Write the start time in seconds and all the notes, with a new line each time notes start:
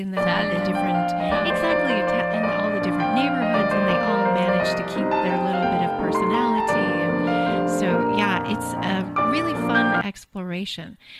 0.17 A#1 D5
0.56 F3 D4 F4
0.75 G5
0.94 F5
1.20 D#5
1.31 A1 D5
1.50 C5
1.70 F3 D#4 F4 D5
1.90 C5
2.07 D5
2.33 D#5
2.43 A#1 D5
2.81 F3 D4 F4
3.00 G5
3.18 F5
3.42 D#5
3.54 D2 D5
3.71 C5
3.89 F3 A#3 F4 D5
4.07 A#4
4.25 C5
4.48 D5
4.60 C2 D#5
4.95 G3 C4 D#4
5.11 A5
5.30 G5
5.53 F5
5.62 F1 G5
5.98 G3 A3 D#4
6.15 C6
6.33 A#5
6.57 A5
6.68 G1 F3 A#3 D4 D5
7.08 F1 F3 A#3 D4
7.27 F5
7.46 F1 G3 A3 D4 C5
7.88 A#2 A#3 D4 A#4
8.34 F2
8.76 A#1
9.16 A#0 A#1 D5 D6
9.55 F3 A#3 D4
9.75 G5 G6
9.94 F3 A#3 D4 F5 F6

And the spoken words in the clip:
and then all the different, Yeah. exactly, and all the different neighborhoods, and they all manage to keep their little bit of personality. And so, yeah, it's a really fun exploration.